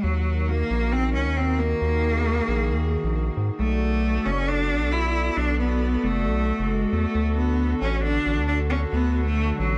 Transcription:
0.03 D#2 D#3 F#3 D#4 F#4 A#4
0.48 A#3
0.70 A#1
0.92 C4
1.14 C#2 C#4
1.26 D#2
1.37 C4
1.59 A#3
1.81 D#2 G#4
2.48 A#1
2.70 D#2
3.03 A#1
3.37 G#2
3.59 B1 A3 B3 F#4 A4 D5
4.26 F#1 C#4
4.48 D4
4.70 A1
4.81 B1
4.92 E4
5.37 B1 D4
5.59 B3
6.03 F#1 A3
6.26 B1
6.59 F#1
6.70 G#3
6.92 E2 A3
7.14 D2 D3 D4
7.37 B3
7.81 A1 C#4
8.03 D4
8.26 A1
8.37 D2
8.48 D4
8.70 C#4
8.92 D2 B3
9.26 A3
9.59 A1 F#3

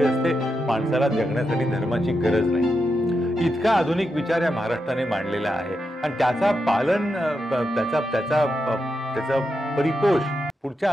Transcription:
Already playing: C3 C4 G4 E5
0.03 G3 C4 E4 A4 E5 G5
0.39 G3 C4 E4 G4 E5 G5
0.57 D3
0.61 A3
0.66 F4
0.70 D5
0.75 D3 E4
1.10 A3 D4 F4 D5 F5
1.30 C3
1.35 C4
1.39 G4
1.44 A#4
1.48 C3 A#3 C4 E4 G4 G5 A#5
1.67 F3
1.72 C4
1.76 F4
1.80 A4
1.85 F2 F4
2.23 C4 F5 A5
2.62 A#3 C4 F5 A5
2.99 F2 A3
3.37 F3 C4 F5 A5
3.76 C4 F5 A5
3.94 E3 F3
3.99 C4
4.03 F4
4.07 A4
4.12 F3 C4 A4 C5
4.50 G4
4.70 E4
4.90 F4
5.23 F3 E4
5.78 D4
5.96 F4
6.12 A#2
6.17 D4
6.21 G4
6.26 D5
6.30 A#3 D4 D5
6.84 E4
7.03 F4
7.36 A#3 G4
8.26 C3
8.31 C4
8.35 G4
8.40 C4 E5
8.44 C4 A4 E5
8.78 C4 G4 E5
9.15 A#4
9.33 D3
9.38 C4
9.42 F4
9.46 D3 F5
9.50 C4 A4 F5
9.87 G4
10.25 C4 F4 F5
10.44 C3

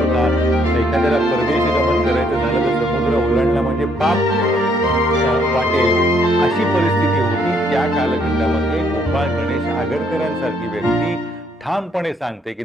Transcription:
Already playing: D#2 C4 D#4 G4
0.07 D#3 C4 D#4 C5
0.22 G3 D4 D#4 F4 D5
0.36 D#3 C4 D#4 G4 D#5
0.50 G3 D#4 G4 A#4 G5
0.64 A3 C4 F4 A4 F5
0.80 A3 D#4
0.92 C4 F4 G4 A#4 G5
1.08 A3 D#4
1.19 C4 F4 A4 C5 A5
1.35 A3 D#4
1.47 A3 C4 F4 C5 D#5 C6
1.64 A3 D#4
1.77 C4 F4
1.92 A3 D#4
2.03 C4 F4 G4 A#4 G5
2.19 A3 D#4
2.32 D2 A#3 D4 F4 A#4 F5
2.47 A#3 D4
2.60 D4 F4 G4
2.74 A#3 D4
2.88 D4 F4
3.02 A#3 D4
3.16 D4 F4
3.30 A#3 D4
3.44 D4 F4
3.59 A#3 D4
3.74 D4 F4
3.87 A#3 D4
3.99 G2 G3 A#3 G4 A#4 G5
4.13 A#3 A#4 D5 A#5
4.27 G3 G4 A4 C5 A5
4.41 A#3 A#4 C5 D#5 C6
4.54 G3 G4 A#4 D5 A#5
4.69 A#3 A#4
4.83 D#2 A#3 C4 G4 C5 D#5 C6
4.99 A#3 A#4
5.11 C4 G4 D5 F5 D6
5.26 A#3 A#4
5.39 C4 G4 C5 D#5 C6
5.54 A#3 A#4
5.67 F2 A3 C4 F4 A4
5.81 A3 A4
5.96 C4 F4 G4
6.10 A3 A4
6.23 C4 F4 A4 C5 A5
6.39 A3 A4
6.51 G2 G3 A#3 D4 G4 A#4 D5 A#5
6.66 A#3 G4
6.80 G3 D4 F4
6.94 A#3 G4
7.07 G3 D4 G4
7.22 A#3 G4
7.34 F2 F3 A3 D4 F4 A4 F5
7.48 A3 F4
7.62 F3 D4
7.77 A3 F4
7.90 F3 D4 A4 C5 A5
8.06 A3 F4
8.19 D#2 G3 A#3 D#4 G4 A#4 G5
8.32 A#3 G4
8.47 G3 D#4
8.61 A#3 G4
8.75 G3 D#4 G4 D#5
8.90 A#3 G4
9.05 F2 F3 A#3 D4 F4 A#4 D5
9.20 A#3 F4
9.33 F3 D4
9.48 A#3 F4
9.63 F3 D4 F4 A4 F5
9.77 A#3 F4 A#4 G5
9.81 G4
9.92 A3 C4 D#4 A4 C5 A5
10.07 C4 F4
10.23 A3 D#4
10.37 C4 F4
10.51 A3 D#4
10.66 C4 F4
10.80 A#1 A#2 D4 F4 A#4 F5 A#5

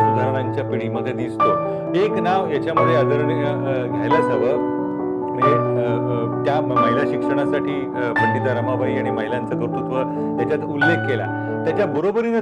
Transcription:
Already playing: E4 A5
0.00 A2 A4
0.21 G4
0.44 E4
0.69 A3
0.93 G4
1.18 E4
1.40 E3 D5 D6
1.64 G4
1.87 E4
2.09 A3
2.31 G4
2.55 E4
2.77 B2 C#5 C#6
2.99 F#4
3.22 D4
3.43 F#3
3.66 F#4
3.90 D4
4.11 B3 B4 B5
4.33 F#4
4.55 D4
4.78 F#3
4.99 F#4
5.21 D4
5.42 B2 D5 D6
5.66 F#4
5.87 D4
6.11 F#3
6.32 F#4
6.55 D4
6.76 B3 D5 D6
6.98 F#4
7.23 D4
7.45 F#3
7.69 F#4
7.94 D4
8.16 A2 A5 A6
8.40 G4
8.61 D4
8.83 A3
9.06 G4
9.28 D4
9.51 E3
9.72 G4
9.95 D4
10.16 A3
10.37 G4
10.60 D4
10.81 A2 F#5 F#6
11.03 G4
11.26 D4
11.48 A3
11.71 G4
11.93 D4

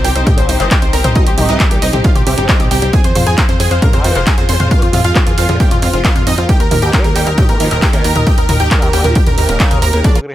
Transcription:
Already playing: C3 C4 D#4 G4
0.04 C2 C4 G4 G5, open hi-hat
0.15 C2 C5 D#5, closed hi-hat
0.26 G4 D#5 G5, kick, closed hi-hat, mid tom
0.37 C2 C5, closed hi-hat
0.49 C2 D#4 C5, open hi-hat
0.60 G1 C5 D#5, clap, closed hi-hat
0.71 G4 G5, kick, clap, closed hi-hat
0.82 C2 D#4 C5, closed hi-hat
0.93 C2 C4 A#4 A#5, open hi-hat
1.04 C2 C5 D#5, closed hi-hat, mid tom
1.15 D#4 D#5, kick, closed hi-hat
1.27 C2 G4 C5, closed hi-hat
1.38 C2 D#4 G4, open hi-hat, mid tom
1.49 C2 D#4 D#5, closed hi-hat
1.60 G4, kick, clap, closed hi-hat
1.71 C2 G4, closed hi-hat
1.82 C2 C4 D#4 D#5, open hi-hat
1.93 C2 C4 G4, closed hi-hat, mid tom
2.04 F4 F5, kick, closed hi-hat
2.15 C2 G4 C5, closed hi-hat, mid tom
2.27 C2 C4 G4, open hi-hat
2.38 G1 C4 G4, closed hi-hat
2.49 D#4 C5 D#5, kick, clap, closed hi-hat
2.60 C2 G4 D#5, closed hi-hat, mid tom
2.71 C2 C4 G4 G5, open hi-hat
2.82 C2 C4 G4, closed hi-hat
2.93 G#3 C4 F4 G#4 G#5, kick, closed hi-hat
3.04 F2 C5, closed hi-hat
3.15 F2 F4 C5, open hi-hat, mid tom
3.27 F2 G#4 G#5, closed hi-hat
3.38 C5, kick, clap, closed hi-hat
3.49 F2 C4 C5, closed hi-hat
3.60 F2 C4 G#4 G#5, open hi-hat
3.71 F2 C5 F5, closed hi-hat
3.82 A#4 F5 A#5, kick, closed hi-hat, mid tom
3.93 F2 C5, closed hi-hat
4.04 F2 F4 C5, open hi-hat
4.15 F1 C5 F5, clap, closed hi-hat
4.27 G#4 G#5, kick, clap, closed hi-hat
4.38 F2 F4 C5, closed hi-hat
4.49 F2 C4 C5 C6, open hi-hat
4.60 F2 C5 F5, closed hi-hat, mid tom
4.71 F4 F5, kick, closed hi-hat
4.82 F2 F4 C5, closed hi-hat
4.93 F2 F4, open hi-hat, mid tom
5.04 F2 F4 F5, closed hi-hat
5.15 F4, kick, clap, closed hi-hat
5.27 F2 F4 G#4, closed hi-hat
5.38 F2 C4 F4 F5, open hi-hat
5.49 F2 C4 F4, closed hi-hat, mid tom
5.60 G4 G5, kick, closed hi-hat
5.71 F2 F4 C5, closed hi-hat, mid tom
5.82 F2 C4 F4, open hi-hat
5.93 F1 C4 F4, closed hi-hat
6.04 F4 C5 F5, kick, clap, closed hi-hat
6.16 F2 F4 F5, closed hi-hat, mid tom
6.27 F2 C4 D#4 D#5, open hi-hat
6.38 F2 C4 F4, closed hi-hat
6.49 D#3 A#3 D#4 G4 A#4 G5, kick, closed hi-hat
6.60 D#2 A#4, closed hi-hat
6.71 D#2 D#4 A#4, open hi-hat, mid tom
6.82 D#2 G4 G5, closed hi-hat
6.93 A#4, kick, clap, closed hi-hat
7.04 D#2 A#3 A#4, closed hi-hat
7.16 D#2 A#3 G4 G5, open hi-hat
7.27 D#2 A#4 D#5, closed hi-hat
7.38 G4 D#5 G5, kick, closed hi-hat, mid tom
7.49 D#2 A#4, closed hi-hat
7.60 D#2 D#4 A#4, open hi-hat
7.71 D#1 A#4 D#5, clap, closed hi-hat
7.82 G4 G5, kick, clap, closed hi-hat
7.93 D#2 D#4 A#4, closed hi-hat
8.04 D#2 A#3 A#4 A#5, open hi-hat
8.16 D#2 A#4 D#5, closed hi-hat, mid tom
8.27 G4 D#5 G5, kick, closed hi-hat
8.38 D#2 A#4, closed hi-hat
8.49 D#2 D#4 A#4, open hi-hat, mid tom
8.60 D#2 G4 G5, closed hi-hat
8.71 A#4, kick, clap, closed hi-hat
8.82 D#2 G4 A#4, closed hi-hat
8.93 D#2 A#3 G4 G5, open hi-hat
9.04 D#2 A#3 A#4, closed hi-hat, mid tom
9.15 G4 G5, kick, closed hi-hat
9.27 D#2 A#4, closed hi-hat, mid tom
9.38 D#2 A#3 A#4, open hi-hat
9.49 D#1 A#3 A#4, closed hi-hat
9.60 G4 A#4 G5, kick, clap, closed hi-hat
9.71 D#2 A#4 D#5, closed hi-hat, mid tom
9.82 D#2 A#3 A#4 A#5, open hi-hat
9.93 D#2 A#3 A#4, closed hi-hat
10.04 F3 A#3 D4 D5, kick, closed hi-hat
10.15 A#1 F4 A#4, closed hi-hat

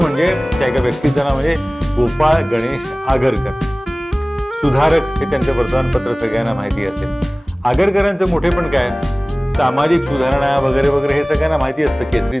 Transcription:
Already playing: D4 A4 D5 G#5 A5
0.00 D3 A3 C4 F#4 A4, snare, closed hi-hat
0.15 C5
0.26 A1 F#3 C4 D4 E4 B4 C5, closed hi-hat
0.39 muted upright bass stroke
0.52 D2 F#3 A3 C4 D4 E4 F#4 A4, kick, snare, closed hi-hat
0.78 F#2, kick, closed hi-hat
0.90 muted upright bass stroke, snare
1.03 D3 A3 C4 F#4, snare
1.17 muted upright bass stroke, snare
1.29 G1 A#3, kick, crash
1.55 G2 D4, kick, closed hi-hat
1.67 D2
1.80 G1, snare, closed hi-hat
2.06 F1 F4, snare, closed hi-hat
2.32 G2, kick, snare, closed hi-hat
2.58 muted upright bass stroke, closed hi-hat
2.71 G1
2.84 G4, snare, closed hi-hat
3.09 F1 G#4, kick, closed hi-hat
3.23 muted upright bass stroke
3.35 C2 G4, closed hi-hat
3.48 A#1
3.61 G#1, snare, closed hi-hat
3.86 F2 F4, closed hi-hat
4.00 muted upright bass stroke
4.12 D2 G#4, kick, closed hi-hat
4.38 kick, closed hi-hat
4.51 A#4
4.63 F1 G#4, closed hi-hat
4.90 G1 G4, kick, closed hi-hat
5.16 G2, kick, closed hi-hat
5.29 D2
5.41 G1 F4, snare, closed hi-hat
5.67 F1, snare, closed hi-hat
5.93 G2 D4, kick, closed hi-hat
6.19 muted upright bass stroke, closed hi-hat
6.33 C2
6.44 C4, closed hi-hat
6.70 F1 D4, kick, closed hi-hat
6.84 muted upright bass stroke
6.96 C2, closed hi-hat
7.09 A#1
7.22 G#1, snare, closed hi-hat
7.47 F2, closed hi-hat
7.60 muted upright bass stroke
7.74 D2, kick, closed hi-hat
8.00 kick, closed hi-hat
8.25 F#1, snare, closed hi-hat
8.51 G1 G3 A#3 D4 F4 G4, kick, closed hi-hat
8.77 G2 G4, kick, closed hi-hat
8.89 D2 G3 A#3 D4 F4 G4
9.02 G1, snare, closed hi-hat
9.28 F1 G#4, closed hi-hat
9.54 G2 G3 A#3 D4 F4 A#4, kick, closed hi-hat
9.80 muted upright bass stroke, closed hi-hat
9.93 C2
10.06 G3 A#3 D4 F4 G4 C5, closed hi-hat
10.31 F1 G#3 C4 D4 F4 G4, kick, closed hi-hat
10.45 muted upright bass stroke
10.57 C2 D5, closed hi-hat
10.70 A#1
10.83 G#1 D5, snare, closed hi-hat
11.08 F2, closed hi-hat
11.22 muted upright bass stroke
11.34 D2, kick, closed hi-hat
11.60 F5, kick, closed hi-hat
11.86 D2 G#3 C4 D4 F4 A#4 D5, closed hi-hat
12.12 G1 G3 A#3 D4 F4 G4, kick, closed hi-hat

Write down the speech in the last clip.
म्हणजे त्या एका व्यक्तीचं नाव म्हणजे गोपाळ गणेश आगरकर. सुधारक हे त्यांचं वर्तमानपत्र सगळ्यांना माहिती असेल. आगरकरांचं मोठेपण काय? सामाजिक सुधारणा वगैरे वगैरे हे सगळ्यांना माहिती असतं. केसरी